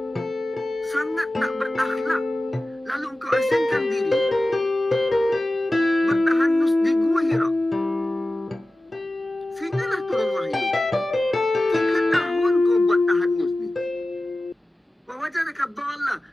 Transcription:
Already playing: C4 A4
0.15 F3 A4
0.56 A4
1.35 A3 C4
1.75 A4
2.53 C3
3.32 C5
3.51 A#4
3.72 G3 G4
4.12 C5
4.31 A#4
4.52 G4
4.91 C3 C5
5.11 A#4
5.32 G4
5.72 E4
6.11 G3
7.31 C3
7.72 G3
8.51 G3
8.92 G4
9.72 C3 G4
10.12 C5
10.53 G5
10.73 E5
10.92 G3 D5
11.13 C5
11.33 A4
11.54 G4
11.74 E4
12.13 F3 F4
13.76 C5

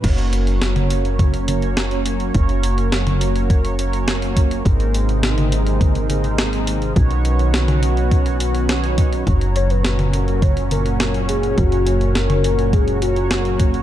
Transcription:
0.04 F#1 F#3 A#3 C#4 F#4 A#4 C#5, kick, closed hi-hat, crash
0.18 closed hi-hat
0.33 closed hi-hat
0.47 closed hi-hat
0.62 snare, closed hi-hat
0.76 closed hi-hat, mid tom
0.90 closed hi-hat
1.05 closed hi-hat
1.19 kick, closed hi-hat, mid tom
1.34 closed hi-hat
1.48 A#3 C#4 F#4 A#4 C#5, closed hi-hat, mid tom
1.62 closed hi-hat
1.77 snare, closed hi-hat
1.91 closed hi-hat
2.06 closed hi-hat
2.20 closed hi-hat
2.34 F#1 A#3 C#4 F#4 A#4 C#5, kick, closed hi-hat
2.49 closed hi-hat
2.63 closed hi-hat
2.78 closed hi-hat
2.92 snare, closed hi-hat
3.07 closed hi-hat, mid tom
3.21 closed hi-hat
3.36 closed hi-hat
3.50 kick, closed hi-hat
3.65 closed hi-hat
3.79 A#3 C#4 F#4 A#4 C#5, closed hi-hat
3.93 closed hi-hat
4.08 snare, closed hi-hat
4.22 closed hi-hat
4.37 kick, closed hi-hat
4.51 closed hi-hat
4.65 G#1 C3 D#3 G#3 C4 D#4 G#4 A#4 C5, kick, closed hi-hat
4.80 closed hi-hat
4.94 closed hi-hat
5.09 closed hi-hat
5.23 snare, closed hi-hat
5.38 closed hi-hat, mid tom
5.52 closed hi-hat
5.67 closed hi-hat
5.81 kick, closed hi-hat, mid tom
5.95 closed hi-hat
6.10 C4 D#4 G#4 A#4 C5, closed hi-hat, mid tom
6.24 closed hi-hat
6.38 snare, closed hi-hat
6.53 closed hi-hat
6.67 closed hi-hat
6.82 closed hi-hat
6.96 B1 F#3 B3 C#4 D#4 F#4 B4 C#5, kick, closed hi-hat
7.11 closed hi-hat
7.25 closed hi-hat
7.39 closed hi-hat
7.54 snare, closed hi-hat
7.68 closed hi-hat, mid tom
7.83 closed hi-hat
7.97 closed hi-hat
8.11 kick, closed hi-hat
8.26 closed hi-hat
8.40 closed hi-hat
8.55 closed hi-hat
8.69 C#4 D#4 F#4 B4 C#5, snare, closed hi-hat
8.84 closed hi-hat
8.98 kick, closed hi-hat
9.13 closed hi-hat
9.27 F#1 A#2 F#3 C#4 F#4 C#5 A#5, kick, closed hi-hat
9.41 closed hi-hat
9.56 C#5, closed hi-hat
9.70 B4, closed hi-hat
9.85 snare, closed hi-hat
9.99 closed hi-hat, mid tom
10.13 A#4, closed hi-hat
10.28 closed hi-hat
10.42 C#5, kick, closed hi-hat, mid tom
10.57 closed hi-hat
10.71 A#3 C#4 F#4 A#4 C#5, closed hi-hat, mid tom
10.86 closed hi-hat
11.00 A#4, snare, closed hi-hat
11.14 closed hi-hat
11.29 G#4, closed hi-hat
11.43 closed hi-hat
11.58 F#1 A#3 C#4 F#4 A#4 C#5, kick, closed hi-hat
11.72 closed hi-hat
11.87 closed hi-hat
12.01 closed hi-hat
12.15 A#4, snare, closed hi-hat
12.30 closed hi-hat, mid tom
12.44 closed hi-hat
12.59 closed hi-hat
12.73 G#4, kick, closed hi-hat
12.88 closed hi-hat
13.02 A#3 C#4 F#4 A#4 C#5, closed hi-hat
13.16 closed hi-hat
13.31 F#4, snare, closed hi-hat
13.45 closed hi-hat
13.60 kick, closed hi-hat
13.74 closed hi-hat

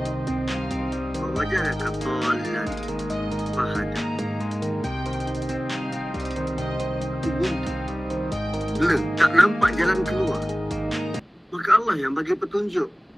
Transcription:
Already playing: C2 C3 D#3 G3 C5 D#5 G5 D#6
0.06 D#4, closed hi-hat
0.27 C2 C4, closed hi-hat
0.49 C#2 G3 D#4 F5, clap, closed hi-hat
0.71 C2 C3 C4, closed hi-hat
0.92 G3, closed hi-hat
1.14 D#3 C5, closed hi-hat
1.36 G#1 G#2 A#4 D#5 G5 G#5, closed hi-hat
1.58 D#3 A#4, closed hi-hat
1.65 closed hi-hat
1.72 closed hi-hat
1.79 G#4, closed hi-hat
1.87 closed hi-hat
1.94 closed hi-hat
2.01 A#3 D#4, closed hi-hat
2.23 A#3 D#4 F5, clap, closed hi-hat
2.45 G#3 A#3, closed hi-hat
2.67 G#1 G#3, closed hi-hat
2.72 closed hi-hat
2.77 closed hi-hat
2.83 closed hi-hat
2.88 D#3 A#4, closed hi-hat
2.99 closed hi-hat
3.10 G#2 D#5, closed hi-hat
3.31 D#3 A#4, closed hi-hat, open hi-hat
3.39 closed hi-hat
3.46 closed hi-hat
3.53 G#4, closed hi-hat
3.75 G#1 A#3 D#4, closed hi-hat
3.97 A#3 D#4 A#5, clap, closed hi-hat
4.19 G#2 G#3 A#3, closed hi-hat
4.40 G#3, closed hi-hat
4.51 closed hi-hat
4.62 D#3 A#4, closed hi-hat
4.84 C2 C3 C5 G5 D#6, closed hi-hat
5.06 D#3 C5, closed hi-hat
5.13 closed hi-hat
5.20 closed hi-hat
5.27 D#4, closed hi-hat
5.35 closed hi-hat
5.42 closed hi-hat
5.49 C4, closed hi-hat
5.71 G3 D#4 F5, clap, closed hi-hat
5.93 C3 C4, closed hi-hat
6.14 C2 G3, closed hi-hat
6.20 closed hi-hat
6.25 closed hi-hat
6.31 closed hi-hat
6.36 D#3 C5, closed hi-hat
6.47 closed hi-hat
6.58 C3 D#5 G5, closed hi-hat
6.80 D#3 C5, closed hi-hat
7.01 D#4, closed hi-hat
7.23 C2 C4, closed hi-hat
7.45 C#2 G3 D#4 F5, clap, closed hi-hat
7.67 C2 C3 C4, closed hi-hat
7.88 G3, closed hi-hat
8.10 D#3 C5, closed hi-hat
8.32 G#1 G#2 A#4 D#5 G5 G#5, closed hi-hat
8.53 D#3 A#4, closed hi-hat
8.61 closed hi-hat
8.68 closed hi-hat
8.75 G#4, closed hi-hat
8.83 closed hi-hat
8.90 closed hi-hat
8.97 A#3 D#4, closed hi-hat
9.19 A#3 D#4 F5, clap, closed hi-hat
9.41 G#3 A#3, closed hi-hat
9.62 G#1 G#3, closed hi-hat
9.68 closed hi-hat
9.73 closed hi-hat
9.79 closed hi-hat
9.84 D#3 A#4, closed hi-hat
9.95 closed hi-hat
10.06 G#2 D#5, closed hi-hat
10.27 D#3 A#4, closed hi-hat, open hi-hat
10.35 closed hi-hat
10.42 closed hi-hat
10.49 G#4, closed hi-hat
10.71 G#1 A#3 D#4, closed hi-hat
10.93 A#3 D#4 A#5, clap, closed hi-hat
11.14 G#2 G#3 A#3, closed hi-hat

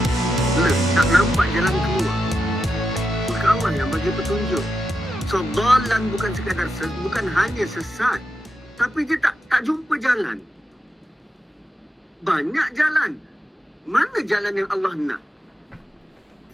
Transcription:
Already playing: B2 F#3 B3 D4 A4 B4 B5
0.05 B1 B2 F#3 B3, kick, crash
0.36 B1 B2 F#3 B3 D4, crash
0.69 F#2 B2 F#3 B3 D4, crash
1.01 G#1 F#3 B3, crash
1.34 A1 A2 E3 A3 C#4 E4 F#5 C#6, kick, closed hi-hat
1.66 C#2 A3 C#4 E4 G#4, closed hi-hat
1.98 A1 A2 E3 A3 C#4 E4 A4, snare, closed hi-hat
2.30 F#2 A3 C#4 E4, kick, closed hi-hat
2.62 A1 A2 E3 A3 C#4 E4 C#5, kick, closed hi-hat
2.95 A1 E3 A3 C#4 E4 E5, closed hi-hat
3.27 A1 A2 E3 A3 C#4 E4, snare, closed hi-hat
3.59 A1 A3 C#4 E4 D5, closed hi-hat
3.77 kick, snare
3.92 A1 A2 E3 A3 C#4 E4 C#5, kick, closed hi-hat
4.24 C#2 A3 C#4 E4, closed hi-hat
4.56 A1 A2 E3 A3 C#4 E4 C#5, snare, closed hi-hat
4.89 F#2 A3 C#4 E4, kick, closed hi-hat
5.21 A1 A2 E3 A3 C#4 E4, kick, closed hi-hat
5.54 A1 E3 A3 C#4 E4, closed hi-hat
5.85 A1 A2 E3 A3 C#4, snare, closed hi-hat
5.90 E4
6.18 A#1 C#4 E4, closed hi-hat
6.22 A3
6.35 kick
6.50 B1 B2 F#3 B3 D4, kick, closed hi-hat
6.83 D2 F#3 B3 D4 G#4, closed hi-hat
7.15 B1 B2 F#3 B3, snare, closed hi-hat
7.19 D4
7.48 A2 F#3 B3 D4, kick, closed hi-hat
7.80 B1 B2 F#3 B3 D4 A4, kick, closed hi-hat
8.13 B1 F#3 B3 D4, closed hi-hat
8.45 B1 B2 F#3 B3 D4 C#5, snare, closed hi-hat
8.78 B1 F#3 B3 D4 B4, snare, closed hi-hat
8.94 kick
9.10 B1 B2 F#3 B3 D4, kick, closed hi-hat
9.42 D2 F#3 B3 D4, closed hi-hat
9.74 B1 B2 F#3 B3 D4, snare, closed hi-hat
10.07 A2 F#3 B3 D4, kick, closed hi-hat
10.39 B1 B2 F#3 B3 D4, kick, snare, closed hi-hat
10.56 snare
10.71 B1 F#3 B3 D4, snare, closed hi-hat
10.88 snare
11.03 B1 B2 F#3 B3 D4, snare, closed hi-hat
11.20 snare
11.36 B1 F#3 B3 D4, snare, closed hi-hat
11.52 snare

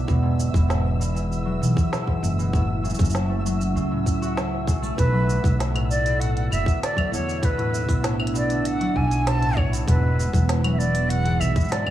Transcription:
Already playing: D3 B3 D5 E5 E6
0.07 E1 B2 E3, kick, shaker
0.23 G#2
0.40 shaker
0.53 E1 B2, kick, shaker
0.68 G#2, snare, shaker
0.99 B2, shaker
1.15 E3 G#4 F#5, shaker
1.32 shaker
1.45 F#3
1.61 B1 E3, shaker
1.77 kick, shaker
1.92 B2, snare, shaker
2.07 G#2, kick
2.23 F#1, shaker
2.39 B2, shaker
2.51 A2 F#3, kick, shaker
2.71 C#4
2.83 C#3, shaker
2.90 shaker
2.94 shaker
2.98 F#1 F#3, kick, shaker
3.05 shaker
3.10 shaker
3.15 snare, shaker
3.29 A3
3.46 F#3, shaker
3.61 A4, shaker
3.76 C#2 C#3, shaker
3.91 A2
4.06 kick, shaker
4.22 F#4, shaker
4.37 C#3, snare, shaker
4.67 B1 C#3, kick, shaker
4.82 A3, shaker
4.97 B1 B2 B4, kick, closed hi-hat, shaker
5.13 F#3 B3
5.29 D3, shaker
5.44 B1, kick, closed hi-hat, shaker
5.59 B2, snare, closed hi-hat, shaker
5.74 A2, closed hi-hat, claves
5.90 D5, shaker
6.05 B2, closed hi-hat, shaker
6.20 A2 F#5, closed hi-hat, shaker
6.37 closed hi-hat
6.50 F#1 B2 E5, claves, shaker
6.65 D3, kick, closed hi-hat, shaker
6.83 D5, snare, closed hi-hat, shaker
6.96 F#3, kick, closed hi-hat, claves
7.11 E2 D3 C#5, shaker
7.19 D4
7.29 shaker
7.42 B2 B4, kick, closed hi-hat, shaker
7.58 A2, closed hi-hat
7.74 shaker
7.88 B1 B2, kick, closed hi-hat, shaker
8.03 A2, snare, closed hi-hat, shaker
8.20 claves
8.27 closed hi-hat
8.34 B2 D5, shaker
8.49 D3, closed hi-hat, shaker
8.65 F#5, closed hi-hat, shaker
8.80 F#3, closed hi-hat
8.95 B1 D3 G#5, kick
9.11 closed hi-hat, shaker
9.26 B2 A5, snare, closed hi-hat, shaker
9.41 A2, closed hi-hat
9.57 C#5, kick, claves
9.72 B2, closed hi-hat, shaker
9.87 E1 G#2 E3 B4, kick, closed hi-hat, shaker
10.18 B2, shaker
10.33 E1 E3, kick, closed hi-hat, shaker
10.49 snare, closed hi-hat, shaker
10.64 F#3, closed hi-hat, claves
10.73 G#4 E5
10.78 E3 D5, shaker
10.93 F#5, closed hi-hat, shaker
11.09 B2 F#5, closed hi-hat, shaker
11.24 G#2, closed hi-hat
11.40 B1 E5, claves, shaker
11.54 B2, kick, closed hi-hat, shaker
11.60 shaker
11.64 shaker
11.68 G#2 D5, snare, closed hi-hat, shaker
11.72 shaker
11.86 kick, claves

